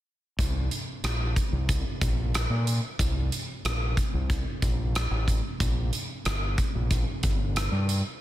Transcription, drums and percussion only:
0.39 kick, closed hi-hat
0.71 closed hi-hat
1.04 cross-stick, closed hi-hat
1.36 kick, closed hi-hat
1.69 kick, closed hi-hat
2.01 kick, closed hi-hat
2.34 cross-stick, closed hi-hat
2.67 closed hi-hat
2.99 kick, closed hi-hat
3.32 closed hi-hat
3.65 cross-stick, closed hi-hat
3.97 kick, closed hi-hat
4.30 kick, closed hi-hat
4.62 kick, closed hi-hat
4.95 cross-stick, closed hi-hat
5.28 kick, closed hi-hat
5.60 kick, closed hi-hat
5.93 closed hi-hat
6.25 cross-stick, closed hi-hat
6.58 kick, closed hi-hat
6.91 kick, closed hi-hat
7.23 kick, closed hi-hat
7.56 cross-stick, closed hi-hat
7.89 closed hi-hat

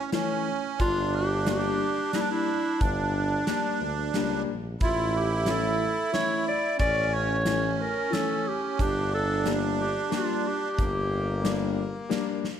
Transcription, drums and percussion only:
0.12 snare, closed hi-hat
0.80 kick, closed hi-hat
1.47 snare, closed hi-hat
2.13 snare, closed hi-hat
2.81 kick, closed hi-hat
3.47 snare, closed hi-hat
4.14 snare, closed hi-hat
4.80 kick, closed hi-hat
5.46 snare, closed hi-hat
6.14 snare, closed hi-hat
6.79 kick, closed hi-hat
7.46 snare, closed hi-hat
8.13 snare, closed hi-hat
8.79 kick, closed hi-hat
9.46 snare, closed hi-hat
10.12 snare, closed hi-hat
10.79 kick, closed hi-hat
11.45 snare, closed hi-hat
12.11 snare, closed hi-hat
12.44 snare

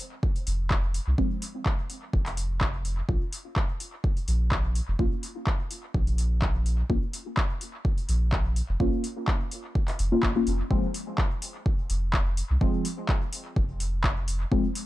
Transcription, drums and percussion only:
0.23 kick
0.36 open hi-hat
0.47 open hi-hat
0.71 kick, clap
0.94 open hi-hat
1.18 kick
1.42 open hi-hat
1.66 kick, clap
1.90 open hi-hat
2.13 kick
2.26 clap, open hi-hat
2.37 open hi-hat
2.61 kick, clap
2.85 open hi-hat
3.09 kick
3.33 open hi-hat
3.56 kick, clap
3.80 open hi-hat
4.04 kick
4.17 open hi-hat
4.28 open hi-hat
4.52 kick, clap
4.75 open hi-hat
4.99 kick
5.23 open hi-hat
5.47 kick, clap
5.71 open hi-hat
5.94 kick
6.07 open hi-hat
6.18 open hi-hat
6.42 kick, clap
6.66 open hi-hat
6.90 kick
7.13 open hi-hat
7.37 kick, clap
7.61 open hi-hat
7.85 kick
7.98 open hi-hat
8.09 open hi-hat
8.32 kick, clap
8.56 open hi-hat
8.80 kick
9.04 open hi-hat
9.28 kick, clap
9.51 open hi-hat
9.75 kick
9.88 clap, open hi-hat
9.99 open hi-hat
10.23 kick, clap
10.47 open hi-hat
10.71 kick
10.94 open hi-hat
11.18 kick, clap
11.42 open hi-hat
11.66 kick
11.90 open hi-hat
12.13 kick, clap
12.37 open hi-hat
12.61 kick
12.85 open hi-hat
13.09 kick, clap
13.33 open hi-hat
13.56 kick
13.80 open hi-hat
14.04 kick, clap
14.28 open hi-hat
14.52 kick
14.75 open hi-hat

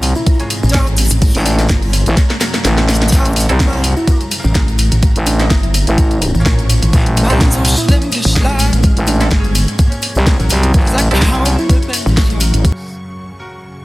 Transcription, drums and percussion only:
0.02 open hi-hat, maracas
0.15 maracas
0.26 kick, closed hi-hat, maracas
0.39 closed hi-hat, maracas
0.50 open hi-hat, maracas
0.63 maracas
0.74 kick, snare, closed hi-hat, maracas
0.87 closed hi-hat, maracas
0.98 open hi-hat, maracas
1.10 closed hi-hat, maracas
1.22 kick, closed hi-hat, maracas
1.34 closed hi-hat, maracas
1.46 open hi-hat, maracas
1.59 snare, closed hi-hat, maracas
1.69 kick, snare, closed hi-hat, maracas
1.82 closed hi-hat, maracas
1.93 open hi-hat, maracas
2.06 closed hi-hat, maracas
2.17 kick, snare, closed hi-hat, maracas
2.30 snare, closed hi-hat, maracas
2.41 snare, open hi-hat, maracas
2.54 snare, closed hi-hat, maracas
2.65 snare, closed hi-hat, maracas
2.78 snare, closed hi-hat, maracas
2.89 snare, open hi-hat, maracas
3.02 snare, closed hi-hat, maracas
3.12 kick, closed hi-hat, maracas
3.24 closed hi-hat, maracas
3.36 open hi-hat, maracas
3.49 closed hi-hat, maracas
3.60 kick, snare, closed hi-hat, maracas
3.73 closed hi-hat, maracas
3.84 open hi-hat, maracas
3.97 maracas
4.08 kick, closed hi-hat, maracas
4.21 closed hi-hat, maracas
4.31 open hi-hat, maracas
4.44 maracas
4.54 kick, snare, closed hi-hat, maracas
4.68 closed hi-hat, maracas
4.78 open hi-hat, maracas
4.92 closed hi-hat, maracas
5.03 kick, closed hi-hat, maracas
5.16 closed hi-hat, maracas
5.26 open hi-hat, maracas
5.39 snare, closed hi-hat, maracas
5.50 kick, snare, closed hi-hat, maracas
5.63 closed hi-hat, maracas
5.74 open hi-hat, maracas
5.87 closed hi-hat, maracas
5.98 kick, closed hi-hat, maracas
6.11 closed hi-hat, maracas
6.22 open hi-hat, maracas
6.35 maracas
6.46 kick, snare, closed hi-hat, maracas
6.59 closed hi-hat, maracas
6.69 open hi-hat, maracas
6.82 closed hi-hat, maracas
6.93 kick, closed hi-hat, maracas
7.06 closed hi-hat, maracas
7.17 open hi-hat, maracas
7.30 closed hi-hat, maracas
7.41 kick, snare, closed hi-hat, maracas
7.54 closed hi-hat, maracas
7.65 open hi-hat, maracas
7.78 maracas
7.89 kick, closed hi-hat, maracas
8.02 closed hi-hat, maracas
8.12 open hi-hat, maracas
8.25 maracas
8.36 kick, snare, closed hi-hat, maracas
8.49 closed hi-hat, maracas
8.59 open hi-hat, maracas
8.73 closed hi-hat, maracas
8.83 kick, closed hi-hat, maracas
8.97 closed hi-hat, maracas
9.07 open hi-hat, maracas
9.20 snare, closed hi-hat, maracas
9.30 kick, snare, closed hi-hat, maracas
9.44 closed hi-hat, maracas
9.55 open hi-hat, maracas
9.67 closed hi-hat, maracas
9.79 kick, closed hi-hat, maracas
9.92 closed hi-hat, maracas
10.02 open hi-hat, maracas
10.15 maracas
10.26 kick, snare, closed hi-hat, maracas
10.40 closed hi-hat, maracas
10.50 open hi-hat, maracas
10.63 closed hi-hat, maracas
10.74 kick, closed hi-hat, maracas
10.87 closed hi-hat, maracas
10.98 open hi-hat, maracas
11.11 closed hi-hat, maracas
11.21 kick, snare, closed hi-hat, maracas
11.34 closed hi-hat, maracas
11.45 open hi-hat, maracas
11.58 maracas
11.69 kick, closed hi-hat, maracas
11.82 closed hi-hat, maracas
11.93 open hi-hat, maracas
12.07 maracas
12.17 kick, snare, closed hi-hat, maracas
12.30 closed hi-hat, maracas
12.40 open hi-hat, maracas
12.54 closed hi-hat, maracas
12.65 kick, closed hi-hat, maracas

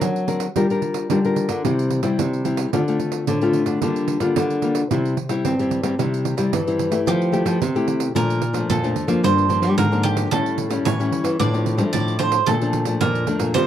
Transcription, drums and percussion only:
0.01 pandeiro
0.16 pandeiro
0.28 pandeiro
0.40 pandeiro
0.56 pandeiro
0.70 pandeiro
0.82 pandeiro
0.94 pandeiro
1.10 pandeiro
1.25 pandeiro
1.36 pandeiro
1.49 pandeiro
1.65 pandeiro
1.79 pandeiro
1.90 pandeiro
2.03 pandeiro
2.19 pandeiro
2.33 pandeiro
2.45 pandeiro
2.57 pandeiro
2.73 pandeiro
2.88 pandeiro
3.00 pandeiro
3.12 pandeiro
3.27 pandeiro
3.41 pandeiro
3.53 pandeiro
3.66 pandeiro
3.82 pandeiro
3.96 pandeiro
4.08 pandeiro
4.20 pandeiro
4.36 pandeiro
4.50 pandeiro
4.62 pandeiro
4.75 pandeiro
4.91 pandeiro
5.05 pandeiro
5.17 pandeiro
5.29 pandeiro
5.45 pandeiro
5.59 pandeiro
5.71 pandeiro
5.83 pandeiro
5.99 pandeiro
6.14 pandeiro
6.25 pandeiro
6.38 pandeiro
6.53 pandeiro
6.67 pandeiro
6.79 pandeiro
6.92 pandeiro
7.07 pandeiro
7.22 pandeiro
7.33 pandeiro
7.46 pandeiro
7.62 pandeiro
7.76 pandeiro
7.88 pandeiro
8.00 pandeiro
8.16 pandeiro
8.30 pandeiro
8.42 pandeiro
8.54 pandeiro
8.70 pandeiro
8.84 pandeiro
8.96 pandeiro
9.08 pandeiro
9.24 pandeiro
9.38 pandeiro
9.50 pandeiro
9.63 pandeiro
9.78 pandeiro
9.93 pandeiro
10.04 pandeiro
10.17 pandeiro
10.32 pandeiro
10.46 pandeiro
10.58 pandeiro
10.71 pandeiro
10.86 pandeiro
11.01 pandeiro
11.12 pandeiro
11.24 pandeiro
11.40 pandeiro
11.54 pandeiro
11.66 pandeiro
11.79 pandeiro
11.94 pandeiro
12.08 pandeiro
12.20 pandeiro
12.32 pandeiro
12.47 pandeiro
12.62 pandeiro
12.73 pandeiro
12.85 pandeiro
13.01 pandeiro
13.15 pandeiro
13.27 pandeiro
13.40 pandeiro
13.55 pandeiro

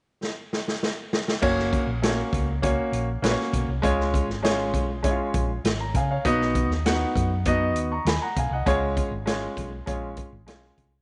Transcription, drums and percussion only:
0.23 snare
0.53 snare
0.68 snare
0.83 snare
1.13 snare
1.28 snare
1.42 kick, crash
1.59 snare
1.73 kick, closed hi-hat
2.03 snare, closed hi-hat
2.33 kick, closed hi-hat
2.63 kick, closed hi-hat
2.93 closed hi-hat
3.24 snare, closed hi-hat
3.40 snare
3.54 kick, closed hi-hat
3.83 kick, closed hi-hat
4.00 snare
4.14 kick, closed hi-hat
4.30 snare
4.44 snare, closed hi-hat
4.74 kick, closed hi-hat
5.04 kick, closed hi-hat
5.34 kick, closed hi-hat
5.65 snare, closed hi-hat
5.95 kick, closed hi-hat
6.25 kick, closed hi-hat
6.41 snare
6.55 kick, closed hi-hat
6.71 snare
6.86 snare, closed hi-hat
7.16 kick, closed hi-hat
7.45 kick, closed hi-hat
7.76 closed hi-hat
8.06 snare, closed hi-hat
8.36 kick, closed hi-hat
8.67 kick, closed hi-hat
8.97 kick, closed hi-hat
9.27 snare, closed hi-hat
9.57 kick, closed hi-hat
9.87 kick, closed hi-hat
10.17 kick, closed hi-hat
10.48 snare, closed hi-hat
10.64 snare
10.78 kick, closed hi-hat

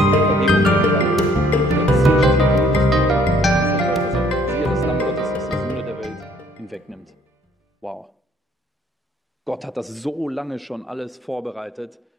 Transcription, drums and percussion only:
0.13 cowbell, high conga
0.32 high conga
0.48 cowbell, high conga, claves
0.66 high conga
0.84 cowbell, high conga
1.01 high conga, claves
1.18 cowbell, high conga
1.36 high conga
1.52 cowbell, high conga, claves
1.71 high conga
1.88 cowbell, low conga
2.05 low conga
2.22 high conga, claves
2.40 high conga
2.57 high conga
2.75 high conga, low conga, claves
2.92 high conga
3.09 high conga
3.27 high conga, claves
3.44 high conga
3.61 high conga
3.79 high conga, claves
3.96 high conga
4.13 high conga
4.30 high conga, claves
4.48 high conga
4.65 high conga
4.82 high conga
5.00 cowbell, high conga, claves
5.18 high conga
5.35 cowbell, high conga
5.52 high conga, low conga, claves
5.70 cowbell, high conga, low conga
5.87 high conga
6.04 cowbell, high conga, claves
6.22 high conga
6.40 cowbell, high conga
6.56 high conga, claves
6.74 cowbell, high conga
6.92 high conga
7.09 cowbell, high conga, claves
7.26 high conga
7.43 cowbell, high conga
7.61 high conga

